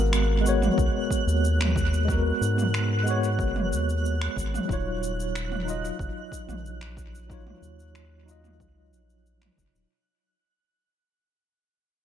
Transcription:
Already playing: analog synth bass G#1, tine electric piano G#3 B3 F#4 A#4, synth texture F#6
0.13 finger snap, shaker
0.41 tine electric piano G#3 B3
0.46 tine electric piano F#4 C#5, shaker
0.62 mid tom, shaker
0.78 analog synth bass B1, kick, shaker
1.11 kick, shaker
1.27 analog synth bass D#2, shaker
1.45 shaker
1.61 finger snap, mid tom
1.76 kick, shaker
1.94 shaker
2.05 tine electric piano G#3 B3, kick
2.10 tine electric piano F#4 A#4, shaker
2.41 analog synth bass G#2, shaker
2.58 mid tom, shaker
2.74 finger snap, shaker
3.03 tine electric piano G#3 B3, shaker
3.08 tine electric piano F#4 C#5
3.24 shaker
3.39 analog synth bass F#1, kick, shaker
3.56 mid tom
3.72 analog synth bass D#2, shaker
3.89 shaker
4.06 shaker
4.21 finger snap
4.37 analog synth bass G#1, kick, shaker
4.54 mid tom, shaker
4.65 tine electric piano F#3 D#4, kick
4.69 analog synth bass D#1, tine electric piano F4 C#5, shaker
5.03 shaker
5.20 shaker
5.35 finger snap, shaker
5.52 mid tom
5.63 tine electric piano F#3 D#4
5.68 tine electric piano F4 D#5, shaker
5.85 shaker
5.99 analog synth bass F#1, kick, shaker
6.32 kick, shaker
6.48 analog synth bass A#1, mid tom, shaker
6.66 shaker
6.81 finger snap
6.97 kick, shaker
7.15 shaker
7.26 tine electric piano F#3 D#4, kick
7.31 tine electric piano F4 C#5, shaker
7.47 mid tom
7.62 analog synth bass D#2, shaker
7.80 shaker
7.95 finger snap, shaker
8.24 tine electric piano F#3 D#4
8.28 tine electric piano F4 D#5, shaker
8.44 mid tom, shaker
8.60 analog synth bass C#2, kick, shaker
8.93 analog synth bass A#1, shaker
9.10 shaker
9.26 shaker
9.42 finger snap, mid tom
9.58 analog synth bass F#1, kick, shaker
9.74 analog synth bass D#1, shaker

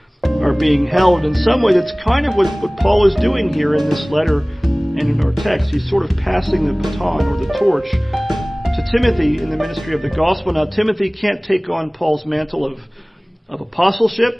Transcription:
0.23 upright bass C2, grand piano D#3 A#3 D4 C5, kick, ride
0.60 ride
0.91 grand piano D#5
0.96 upright bass C2, grand piano D5, snare, hi-hat pedal, ride
1.34 grand piano D#3 A#3 D4, kick, ride
1.69 grand piano D#5, ride
1.93 muted upright bass stroke
2.08 upright bass D#2, kick, ride
2.28 grand piano G5, ride
2.44 upright bass D2, snare, hi-hat pedal, ride
2.79 upright bass F#1, grand piano F5, kick, ride
3.15 upright bass G1, grand piano F3 A#3 C#4 D#5, kick, ride
3.53 ride
3.74 grand piano C#5, snare
3.91 snare, hi-hat pedal, ride
4.27 upright bass G1, kick, ride
4.63 upright bass C2, grand piano E3 A#3 C#4, kick, ride
4.86 muted upright bass stroke
5.00 upright bass A#1, ride
5.22 kick
5.37 upright bass C#2, snare, hi-hat pedal, ride
5.59 kick, snare
5.73 upright bass E1, ride
6.10 upright bass F1, kick, ride
6.45 grand piano G3 G#3 D#4, ride
6.83 snare, hi-hat pedal, ride
7.19 upright bass F1, grand piano A#4, kick, ride
7.43 ride
7.49 grand piano D5
7.55 grand piano C5, ride
7.79 muted upright bass stroke
7.93 upright bass G#1, kick, ride
8.13 grand piano G5, ride
8.29 upright bass G1, snare, hi-hat pedal, ride
8.65 upright bass F#1, grand piano F5, kick, ride
9.02 upright bass G1, grand piano B2 G#3 F4, kick, ride
9.38 ride
9.60 grand piano D5, snare
9.76 snare, hi-hat pedal, ride
10.11 upright bass G1, grand piano C5, kick, ride
10.48 upright bass G2, grand piano B4, kick, ride
10.86 upright bass F2, ride
11.07 kick
11.22 upright bass F1, snare, hi-hat pedal, ride
11.45 kick
11.58 upright bass F#1, ride

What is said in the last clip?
are being held. In some way, that's kind of what, what Paul is doing here in this letter and in our text. He's sort of passing the baton or the torch to Timothy in the ministry of the gospel. Now, Timothy can't take on Paul's mantle of, of apostleship.